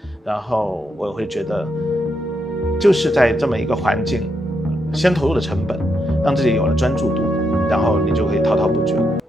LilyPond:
<<
  \new Staff \with { instrumentName = "Analog synth pad" } { \time 4/4 \key ees \minor \tempo 4 = 104 << { bes'1~ | bes'1 | des''1~ | des''1 | } \\ { <ees ges bes ges'>1~ | <ees ges bes ges'>1~ | <ees ges bes ges'>1~ | <ees ges bes ges'>1 | } >> }
  \new Staff \with { instrumentName = "Analog synth bass" } { \clef bass \time 4/4 \key ees \minor ees,8 r8 ees,8 ees8 ees,8 ges,8 ges,8 ees,8 | r8 ees,8 ees8 ees,8 ges,8 ges,8 ees,8 r8 | ees,8 ees8 ees,8 ges,8 ges,8 ees,8 r8 ees,8 | ees8 ees,8 ges,8 ges,8 ees,8 r8 bes,8 bes,8 | }
  \new Staff \with { instrumentName = "Synth drone" } { \clef bass \time 4/4 \key ees \minor ees,1~ | ees,1~ | ees,1~ | ees,1 | }
>>